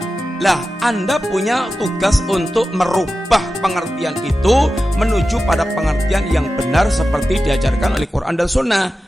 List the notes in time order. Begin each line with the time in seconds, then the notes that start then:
Already playing: F3 G#3 D#4 D#5 G5
0.01 F4, cabasa
0.18 C4, cabasa
0.48 F4, cabasa
0.63 cabasa
0.79 cabasa
1.09 D#5, cabasa
1.23 G#4, cabasa
1.41 cabasa
1.54 F4
1.70 G4, cabasa
1.83 F3 D#4 F4, cabasa
1.87 G4
2.01 C4, cabasa
2.32 F4, cabasa
2.46 cabasa
2.63 cabasa
2.94 D#5, cabasa
3.07 G4, cabasa
3.25 cabasa
3.38 F4
3.55 G4, cabasa
3.68 F4, cabasa
3.86 C4, cabasa
4.16 F4, cabasa
4.28 C#2 G#3 C#4 F4 C#5 C6, kick, cabasa
4.32 G#4
4.47 C4, cabasa
4.77 G#1 F4, cabasa
4.92 F5, cabasa
5.09 cabasa
5.20 C#2 G#3 F4, kick
5.24 C5
5.38 D#5, kick, cabasa
5.52 G#4 D5, finger snap, cabasa
5.65 D#5
5.70 cabasa
5.82 G#1 F4
5.99 G4, cabasa
6.13 F4, cabasa
6.30 C#2 C4, cabasa
6.44 D#5
6.48 C#5
6.60 F4, cabasa
6.73 A#1 A#3 C#4 G#4, kick, cabasa
6.77 C#5
6.92 cabasa
7.21 F1 D#5, cabasa
7.35 G#4, cabasa
7.53 cabasa
7.65 A#1 G#3 A#3 F4, kick
7.69 C5
7.83 G4, kick, cabasa
7.97 F4, finger snap, cabasa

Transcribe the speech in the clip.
Lah, Anda punya tugas untuk merubah pengertian itu menuju pada pengertian yang benar seperti diajarkan oleh Quran dan Sunnah.